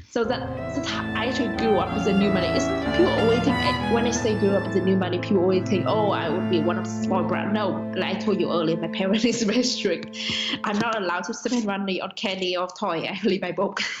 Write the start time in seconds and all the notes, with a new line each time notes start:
0.22 A1 C3 C5
0.41 E2
0.57 E3 C4 E5
0.75 E4
0.91 A1 A3 A5
1.08 E2
1.24 C4
1.40 E4
1.56 A1 G3 G5
1.73 E2
1.89 F3 C#4 F5
2.05 G4
2.20 A1 E3 E5
2.38 E2
2.54 C#4
2.70 G4
2.84 D2 D3 D5
3.01 A2
3.16 F3 D4 F5
3.33 F4
3.49 E2 B3 B5
3.65 B2
3.82 G#3 B3 G#5
3.98 E4
4.15 A2 A3 A5
4.32 E3
4.49 C4
4.65 E4
4.82 A2
5.00 E3
5.18 C4
5.35 E4
5.53 A2 C3 E5
5.89 E3 E4 A4
6.25 A2 A3 F5
6.64 F4 A4
7.00 A2 A3 C5
7.07 A3
7.15 C4
7.21 E4
7.29 A4
7.36 E5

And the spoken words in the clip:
So that so I actually grew up with the new money. It's people always think when I say grew up with the new money, people always think, oh, I would be one of the small brat. No, like I told you earlier, my parents is very strict. I'm not allowed to spend money on candy or toy. I read my book.